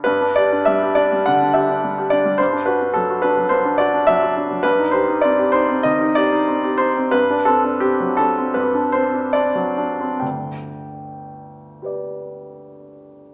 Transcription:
0.04 G2 B4
0.21 D4
0.36 G4 D5
0.52 D4
0.65 G3 E5
0.82 G4
0.95 D4 D5
1.12 G3
1.26 D3 F#5
1.42 D4
1.53 G4 E5
1.69 D4
1.84 G3
1.98 G4
2.10 D4 D5
2.25 G3
2.38 G2 C5
2.53 D4
2.66 F#4 B4
2.81 D4
2.94 F#3 A4
3.10 F#4
3.22 D4 B4
3.37 F#3
3.49 G2 C5
3.65 D4
3.78 F#4 D5
3.94 D4
4.07 F#3 E5
4.23 F#4
4.37 D4
4.51 F#3
4.63 G2 B4
4.79 D#4
4.91 G4 C5
5.08 D#4
5.21 C4 D5
5.39 G4
5.52 D#4 C5
5.69 C4
5.83 D#3 D#5
6.01 D#4
6.15 G4 D5
6.32 D#4
6.48 C4
6.64 G4
6.78 D#4 C5
6.97 C4
7.11 G2 B4
7.30 D4
7.45 C4 A4
7.64 D4
7.80 C4 G4
8.00 F#3
8.17 D4 A4
8.38 C4
8.54 G2 B4
8.75 D4
8.92 C4 C5
9.14 D4
9.33 C4 D5
9.55 F#3
9.77 D4
10.00 C4
10.20 G1 D2 G5
11.82 G4 B4 D5

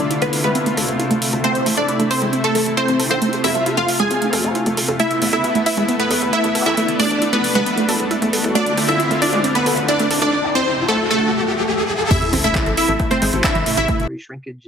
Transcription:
Already playing: C3 D3 A3 D4 E4 F4 D5
0.11 E4, closed hi-hat
0.22 D2 A3 B3 B4, closed hi-hat
0.33 open hi-hat
0.44 D2 G#3 B3 B4, closed hi-hat
0.55 C4, closed hi-hat
0.66 A3, closed hi-hat
0.77 D2 A4, open hi-hat
0.88 D2, closed hi-hat, mid tom
0.99 E4, closed hi-hat
1.11 D2 A3, closed hi-hat
1.22 A4, open hi-hat
1.33 D2 A4, closed hi-hat
1.44 A3 C4 E4 C5, closed hi-hat
1.55 closed hi-hat, mid tom
1.66 A1 A3, open hi-hat
1.77 E1 D4 A4 D5
1.88 E4, closed hi-hat
2.00 A1 A3, closed hi-hat
2.11 C4 C5, open hi-hat
2.22 A1 G#3, closed hi-hat
2.33 C4, closed hi-hat
2.44 A3 A4, closed hi-hat, mid tom
2.55 A1 A4, open hi-hat
2.66 A1, closed hi-hat
2.77 C4 E4 C5, closed hi-hat
2.88 A1 A3, closed hi-hat
3.00 A4, open hi-hat, mid tom
3.11 A1 C4 A4 C5, closed hi-hat
3.22 A3 F4, closed hi-hat
3.33 closed hi-hat
3.44 F2 A3 E4 E5, open hi-hat
3.55 C2 A4, closed hi-hat
3.66 E4, closed hi-hat
3.77 F2 A3 F4 F5, closed hi-hat
3.88 open hi-hat
3.99 F2 G#3 G#4 G#5, closed hi-hat
4.11 C4, closed hi-hat
4.22 A3, closed hi-hat
4.33 F2 A4, open hi-hat
4.44 F2, closed hi-hat, mid tom
4.55 E4, closed hi-hat
4.66 F2 A3, closed hi-hat
4.77 A4, open hi-hat
4.88 F2 A4, closed hi-hat
4.99 A3 B3 E4 E5, closed hi-hat, riser
5.11 closed hi-hat, mid tom
5.22 E2 A3, open hi-hat
5.33 D2 E4 A4 E5, closed hi-hat
5.44 E4, closed hi-hat
5.55 E2 A3, closed hi-hat
5.66 E4 E5, open hi-hat
5.77 E2 G#3, closed hi-hat
5.88 B3, closed hi-hat
5.99 A3 B3 B4, closed hi-hat, mid tom
6.11 E2 A4, open hi-hat
6.22 E2, closed hi-hat
6.33 E4 E5, closed hi-hat
6.44 E2 A3, closed hi-hat
6.55 A4, open hi-hat, mid tom
6.66 E2 E4 A4 E5, closed hi-hat
6.77 A3 D4, closed hi-hat
6.88 closed hi-hat
7.00 E2 A3 D4 D5, open hi-hat
7.11 D2 A4, closed hi-hat
7.22 E4, closed hi-hat
7.33 E2 A3 B3 B4, closed hi-hat
7.44 open hi-hat
7.55 E2 G#3 B3 B4
7.66 B3, closed hi-hat
7.77 A3, closed hi-hat
7.88 E2 A4, open hi-hat
8.00 E2, closed hi-hat, mid tom
8.11 E4, closed hi-hat
8.22 E2 A3, closed hi-hat
8.33 A4, open hi-hat
8.44 E2 A4, closed hi-hat
8.55 D3 A3 C4 D4 E4 F4 D5, closed hi-hat
8.66 closed hi-hat, mid tom
8.77 D2 A3, open hi-hat
8.88 C2 E4 A4 E5, closed hi-hat
9.00 E4, closed hi-hat
9.11 D2 A3, closed hi-hat
9.22 D4 D5, open hi-hat
9.33 D2 G#3, closed hi-hat
9.44 C4, closed hi-hat
9.55 A3 B3 B4, closed hi-hat, mid tom
9.66 D2 A4, open hi-hat
9.77 D2, closed hi-hat
9.88 D4 E4 D5, closed hi-hat
9.99 D2 A3, closed hi-hat
10.11 A4, open hi-hat, mid tom
10.22 D2 D4 A4 D5, closed hi-hat
10.55 C4 C5
10.88 A3 A4
11.11 A3 A4
11.22 swell
12.11 C3 A3 E4 E5, kick, closed hi-hat, crash, sub drop
12.22 closed hi-hat, mid tom
12.33 A1 C4, open hi-hat
12.44 E1 A3 E4 E5, closed hi-hat
12.55 A3, kick, clap, closed hi-hat
12.66 A1 A4, closed hi-hat
12.77 E4 E5, open hi-hat
12.88 A1 A3, closed hi-hat
13.00 A3, kick, closed hi-hat
13.11 A3 C4 C5, closed hi-hat, mid tom
13.22 A1 G#3, open hi-hat
13.33 A1, closed hi-hat
13.44 D4 E4 E5, kick, clap, closed hi-hat
13.55 A1 E3, closed hi-hat
13.66 A2, open hi-hat
13.77 A1 E4 E5, closed hi-hat
13.88 D3 A3 F4, kick, closed hi-hat
14.00 closed hi-hat, mid tom

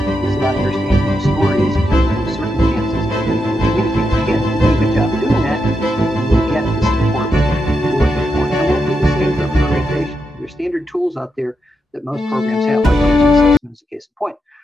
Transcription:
Already playing: B3 D4 B5
0.06 G2 G4 C5
0.22 G1 G2 G4 D5
0.40 G2 G4 D5
0.56 G1 G2 G4 C5
0.73 G2 G4 D5
0.90 G1 G2 G4 D5, taiko
1.07 G2 G4 C5
1.24 G1 G2 G4 D5, taiko mid
1.40 G2 G4 D5, taiko low-mid
1.58 G1 G2 G4 C5, taiko high
1.74 G2 G4 D5, taiko low
1.90 A1 A2 C4 E4 C5 A5, taiko
2.09 A2 E4 B4
2.25 A1 A2 E4 C5
2.42 A2 E4 A4
2.58 A1 A2 E4 C5, taiko
2.76 A2 E4 B4
2.92 A1 A2 E4 C5
3.10 A2 E4 C5
3.25 A1 A2 E4 B4
3.43 A2 E4 C5
3.59 A1 A2 E4 C5, taiko
3.76 A2 E4 B4
3.92 A1 A2 E4 C5
4.09 A2 E4 C5, taiko
4.26 A1 A2 B4
4.30 E4
4.43 A2 C5
4.47 E4
4.59 A1 A2 C5, taiko
4.64 E4
4.78 A2 E4 B4
4.94 A1 A2 E4 C5
5.12 A2 E4 A4
5.29 A1 A2 E4 C5, taiko
5.46 A2 E4 B4
5.63 A1 A2 E4 C5
5.80 A2 E4 C5
5.97 A1 A2 E4 B4
6.15 A2 E4 C5
6.31 A1 A2 E4 C5, taiko
6.47 A2 E4 B4
6.64 A1 A2 E4 C5
6.82 A2 E4 C5, taiko
6.97 A1 A2 E4 B4
7.14 A2 E4 C5
7.31 D2 D3 A3 F#4 D5 A5, taiko
7.48 D3 F#4 C5
7.65 D2 D3 F#4 D5
7.83 D3 F#4 A4
7.99 D2 D3 F#4 D5, taiko
8.16 D3 F#4 C5
8.33 D2 D3 F#4 D5
8.51 D3 F#4 D5
8.68 D2 D3 F#4 C5
8.86 D3 F#4 D5
9.02 D2 D3 F#4 D5, taiko
9.20 D3 F#4 C5
9.36 D2 D3 F#4 D5
9.53 D3 F#4 D5, taiko
9.71 D2 D3 F#4 C5
9.88 D3 F#4 D5
12.14 A3 A4
12.84 B1 B2 D4 B4 D5 F#5, concert bass drum, taiko, crash, impact
13.02 B2 F#4
13.19 B1 B2 D4
13.37 B2 B4
13.53 B1 B2

